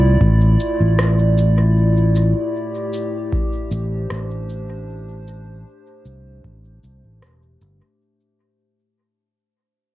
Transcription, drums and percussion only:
0.21 kick loud
0.60 cabasa medium
0.99 cross-stick medium
1.38 cabasa soft
2.16 cabasa medium
2.93 cabasa medium
3.33 kick loud
3.71 cabasa medium
4.10 cross-stick medium
4.50 cabasa soft
5.28 cabasa medium
6.05 cabasa medium
6.44 kick loud
6.83 cabasa medium
7.22 cross-stick medium
7.61 cabasa medium

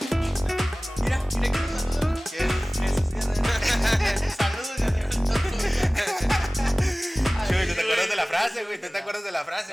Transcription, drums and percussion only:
0.01 snare medium
0.01 closed hi-hat medium
0.01 closed hi-hat soft
0.01 cabasa soft
0.06 snare medium
0.06 closed hi-hat medium
0.12 kick loud
0.12 closed hi-hat medium
0.12 cabasa soft
0.25 snare soft
0.25 closed hi-hat medium
0.35 cross-stick medium
0.35 closed hi-hat medium
0.35 open hi-hat loud
0.35 cabasa medium
0.49 closed hi-hat soft
0.49 cabasa soft
0.59 kick loud
0.59 snare loud
0.59 clap loud
0.59 closed hi-hat medium
0.59 cabasa soft
0.73 cross-stick medium
0.73 snare soft
0.73 closed hi-hat soft
0.82 closed hi-hat medium
0.82 open hi-hat medium
0.82 cabasa medium
0.96 closed hi-hat medium
0.96 cabasa soft
1.07 kick loud
1.07 closed hi-hat medium
1.07 cabasa soft
1.20 closed hi-hat soft
1.30 closed hi-hat medium
1.30 open hi-hat loud
1.30 cabasa medium
1.45 cabasa soft
1.54 kick loud
1.54 snare loud
1.54 clap loud
1.54 closed hi-hat medium
1.54 cabasa soft
1.67 snare soft
1.67 closed hi-hat soft
1.78 closed hi-hat medium
1.78 open hi-hat medium
1.78 cabasa medium
1.92 closed hi-hat soft
1.92 cabasa soft
2.01 kick loud
2.01 closed hi-hat medium
2.01 cabasa soft
2.15 snare medium
2.15 closed hi-hat medium
2.26 cross-stick medium
2.26 snare soft
2.26 closed hi-hat medium
2.26 open hi-hat loud
2.26 cabasa medium
2.39 closed hi-hat soft
2.39 cabasa soft
2.49 kick loud
2.49 snare loud
2.49 clap loud
2.49 closed hi-hat medium
2.49 cabasa soft
2.63 cross-stick medium
2.63 closed hi-hat soft
2.74 closed hi-hat medium
2.74 open hi-hat medium
2.74 cabasa medium
2.87 closed hi-hat medium
2.87 closed hi-hat soft
2.87 cabasa soft
2.97 kick loud
2.97 closed hi-hat medium
2.97 cabasa soft
3.11 closed hi-hat soft
3.21 closed hi-hat medium
3.21 open hi-hat loud
3.21 cabasa medium
3.35 cabasa soft
3.44 kick loud
3.44 snare loud
3.44 clap loud
3.44 closed hi-hat medium
3.44 cabasa soft
3.58 snare medium
3.58 closed hi-hat soft
3.69 closed hi-hat medium
3.69 open hi-hat loud
3.69 cabasa medium
3.82 closed hi-hat soft
3.82 cabasa soft
3.93 kick loud
3.93 closed hi-hat medium
3.93 cabasa soft
4.06 closed hi-hat soft
4.16 cross-stick medium
4.16 open hi-hat loud
4.16 cabasa medium
4.30 closed hi-hat soft
4.30 cabasa soft
4.40 kick loud
4.40 clap loud
4.40 closed hi-hat medium
4.40 cabasa soft
4.54 cross-stick medium
4.54 closed hi-hat soft
4.64 open hi-hat loud
4.64 cabasa medium
4.77 closed hi-hat medium
4.77 cabasa soft
4.88 kick loud
4.88 closed hi-hat medium
4.88 cabasa soft
5.01 closed hi-hat soft
5.12 open hi-hat loud
5.12 cabasa medium
5.26 cabasa soft
5.35 kick loud
5.35 clap loud
5.35 closed hi-hat medium
5.35 cabasa soft
5.49 closed hi-hat soft
5.59 open hi-hat medium
5.59 cabasa medium
5.73 closed hi-hat soft
5.73 cabasa soft
5.83 kick loud
5.83 closed hi-hat medium
5.83 cabasa soft
5.97 closed hi-hat soft
6.07 cross-stick medium
6.07 open hi-hat loud
6.07 cabasa medium
6.20 closed hi-hat soft
6.20 cabasa soft
6.30 kick loud
6.30 clap loud
6.30 closed hi-hat medium
6.30 cabasa soft
6.44 cross-stick medium
6.44 closed hi-hat soft
6.55 open hi-hat loud
6.55 cabasa medium
6.68 closed hi-hat medium
6.68 cabasa soft
6.78 kick loud
6.78 closed hi-hat medium
6.78 cabasa soft
6.92 closed hi-hat soft
7.02 open hi-hat loud
7.02 cabasa medium
7.16 cabasa soft
7.26 kick loud
7.26 clap loud
7.26 closed hi-hat medium
7.26 cabasa soft
7.39 closed hi-hat soft
7.50 kick loud
7.50 crash medium

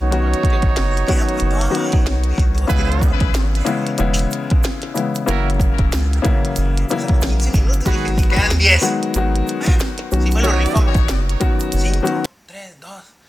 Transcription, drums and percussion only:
0.00 closed hi-hat medium
0.12 closed hi-hat loud
0.34 closed hi-hat medium
0.43 kick medium
0.43 closed hi-hat medium
0.62 kick medium
0.62 closed hi-hat medium
0.76 snare loud
0.76 snare medium
0.76 closed hi-hat medium
0.97 closed hi-hat medium
1.08 kick medium
1.08 closed hi-hat medium
1.29 closed hi-hat medium
1.40 closed hi-hat medium
1.61 closed hi-hat medium
1.75 closed hi-hat medium
1.92 kick medium
1.92 snare soft
1.92 closed hi-hat soft
2.06 snare loud
2.06 snare medium
2.06 closed hi-hat medium
2.24 closed hi-hat medium
2.38 kick medium
2.38 closed hi-hat medium
2.58 closed hi-hat medium
2.70 kick loud
2.70 closed hi-hat loud
2.70 shaker medium
2.92 closed hi-hat medium
3.01 kick medium
3.01 closed hi-hat medium
3.01 shaker soft
3.20 kick medium
3.20 closed hi-hat medium
3.34 snare loud
3.34 closed hi-hat medium
3.34 shaker medium
3.55 closed hi-hat medium
3.66 closed hi-hat medium
3.66 shaker soft
3.87 closed hi-hat medium
3.98 closed hi-hat medium
3.98 shaker medium
4.19 closed hi-hat medium
4.31 closed hi-hat medium
4.31 shaker medium
4.50 kick medium
4.50 closed hi-hat soft
4.63 snare loud
4.63 snare medium
4.63 closed hi-hat loud
4.63 shaker medium
4.82 snare soft
4.82 closed hi-hat medium
4.95 closed hi-hat medium
4.95 shaker medium
5.15 closed hi-hat medium
5.15 shaker medium
5.28 closed hi-hat loud
5.28 shaker medium
5.50 closed hi-hat medium
5.60 kick medium
5.60 closed hi-hat medium
5.60 shaker soft
5.78 kick medium
5.78 closed hi-hat medium
5.92 snare loud
5.92 closed hi-hat medium
5.92 shaker medium
6.13 closed hi-hat medium
6.25 kick loud
6.25 closed hi-hat medium
6.25 shaker soft
6.45 closed hi-hat medium
6.56 closed hi-hat loud
6.56 shaker medium
6.78 closed hi-hat medium
6.89 closed hi-hat medium
6.89 shaker medium
7.08 kick medium
7.08 closed hi-hat medium
7.21 snare loud
7.21 snare medium
7.21 closed hi-hat loud
7.21 shaker medium
7.40 closed hi-hat medium
7.54 kick medium
7.54 closed hi-hat medium
7.54 shaker medium
7.73 closed hi-hat medium
7.73 shaker medium
7.86 kick loud
7.86 closed hi-hat loud
7.86 shaker medium
8.08 closed hi-hat medium
8.18 kick medium
8.18 closed hi-hat medium
8.18 shaker soft
8.37 kick loud
8.37 closed hi-hat medium
8.50 snare loud
8.50 closed hi-hat medium
8.50 shaker medium
8.71 closed hi-hat medium
8.83 closed hi-hat medium
8.83 shaker soft
9.03 closed hi-hat medium
9.14 closed hi-hat medium
9.14 shaker medium
9.36 closed hi-hat medium
9.47 closed hi-hat medium
9.47 shaker medium
9.66 kick medium
9.66 closed hi-hat soft
9.79 snare loud
9.79 snare medium
9.79 closed hi-hat medium
9.79 shaker medium
9.98 snare soft
9.98 closed hi-hat medium
10.12 closed hi-hat medium
10.12 shaker medium
10.31 closed hi-hat medium
10.31 shaker medium
10.44 closed hi-hat loud
10.44 shaker medium
10.66 closed hi-hat medium
10.76 kick medium
10.76 closed hi-hat medium
10.76 shaker soft
10.95 kick medium
10.95 closed hi-hat medium
10.95 shaker medium
11.09 snare loud
11.09 closed hi-hat medium
11.09 shaker medium
11.29 closed hi-hat medium
11.41 kick loud
11.41 closed hi-hat medium
11.41 shaker soft
11.60 closed hi-hat medium
11.60 shaker medium
11.72 closed hi-hat loud
11.72 shaker medium
11.94 closed hi-hat medium
12.05 closed hi-hat medium
12.05 shaker soft

